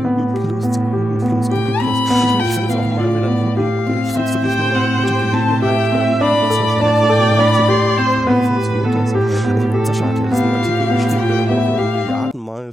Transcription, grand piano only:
X:1
M:7/8
L:1/8
Q:1/4=102
K:Am
V:1 name="Grand piano"
B, G B, G B, G C | B, F B, F B, G C | C G C G C G C | D A D A D G C |
B, G B, G B, G C | B, F B, F B, G C |]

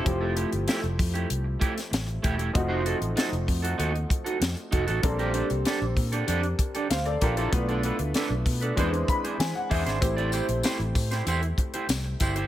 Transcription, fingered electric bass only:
X:1
M:4/4
L:1/16
Q:1/4=96
K:F
V:1 name="Fingered electric bass" clef=bass
F,,,3 G,,, z F,,, F,,2 C,,2 z2 A,,,2 E,,,2 | F,,,3 A,,, z F,,, F,,2 _E,,2 z2 F,, z F,,, A,,, | B,,,3 C,, z B,,, B,,2 F,,2 z2 D,,2 B,,,2 | =B,,,3 D,, z B,,, =B,,2 E,,2 z2 E, z E,, ^G,,, |
A,,,3 B,,, z A,,, A,,2 E,,2 z2 C,,2 G,,,2 |]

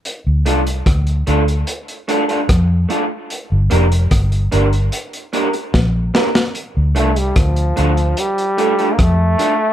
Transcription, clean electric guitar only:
X:1
M:4/4
L:1/16
Q:1/4=74
K:Dm
V:1 name="Clean electric guitar"
z2 [A,DFA] z3 [A,DFA] z3 [A,DFA] [A,DFA] z2 [A,DFA] z | z2 [B,DGB] z3 [B,DGB] z3 [B,DGB] z3 [B,DGB] z | z2 [A,DFA] z3 [A,DFA] z3 [A,DFA] [A,DFA] z2 [A,DFA] z |]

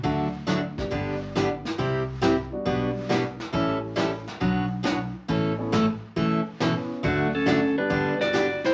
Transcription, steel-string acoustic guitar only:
X:1
M:4/4
L:1/8
Q:"Swing" 1/4=137
K:D
V:1 name="Steel-string acoustic guitar"
[D,F,A,DF] z [D,F,A,DF] z [D,G,B,DG] z [D,G,B,DG] z | [=C,G,=CEG] z [C,G,CEG] z [B,,G,B,DF] z [B,,G,B,DF] z | [E,G,CEA] z [E,G,CEA] z [B,,F,B,DFc] z [B,,F,B,DFc] z | [B,,E,A,CA] z [B,,E,A,CA] z [B,,E,A,CA] z [B,,E,A,CA] z |
[D,F,A,DF] z [D,F,A,DF] z [D,G,B,DG] z [D,G,B,DG] z |]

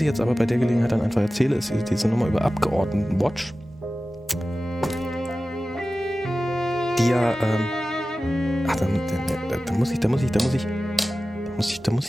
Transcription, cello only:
X:1
M:4/4
L:1/8
Q:1/4=62
K:Ab
V:1 name="Cello"
B,2 A,4 z2 | [K:Fm] C3 G F2 E2 | D C2 B, A,3 z |]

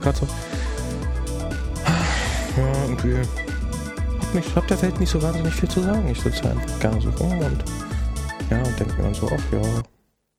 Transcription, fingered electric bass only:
X:1
M:4/4
L:1/16
Q:"Swing 16ths" 1/4=122
K:A
V:1 name="Fingered electric bass" clef=bass
E,,,2 A,,, z3 B,,,4 B,,, E,,, z E,,,2 E,,, | z2 A,,, z3 B,,,4 z3 E,,, D,, z | E,,,2 A,,, z3 B,,,4 B,,, E,,, z E,,,2 E,,, | z2 A,,, z3 B,,,4 z3 E,,, A,,, z |
A,,,2 C,, z3 E,,,4 E,, A,,, z A,,,2 A,,, |]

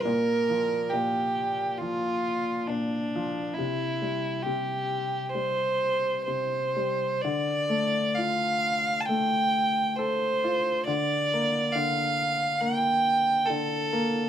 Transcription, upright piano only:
X:1
M:4/4
L:1/8
Q:1/4=68
K:Dm
V:1 name="Upright piano" clef=bass
B,, F, B,,2 F,2 B,, F, | C, G, C,2 G,2 C, G, | D, A, F2 A,2 A F | D, B, D,2 B,2 D, B, |]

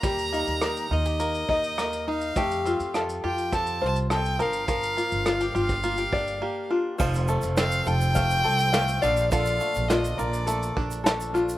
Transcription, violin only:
X:1
M:4/4
L:1/8
Q:1/4=104
K:Fmix
V:1 name="Violin"
b3 e4 f- | f2 z g a a g f- | f3 f4 z | z2 f g4 f |
f2 e d2 z3 |]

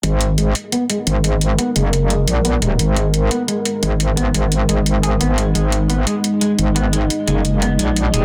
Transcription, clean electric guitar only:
X:1
M:4/4
L:1/8
Q:1/4=174
K:G#m
V:1 name="Clean electric guitar" clef=bass
G, z G, z B, G, z G, | z B, G, z G, z B, G, | z G, z B, G, z G, z | B, G, z G, z G B, G, |
G, z B, G, z G, z B, | G, z G, z B, G, z G, |]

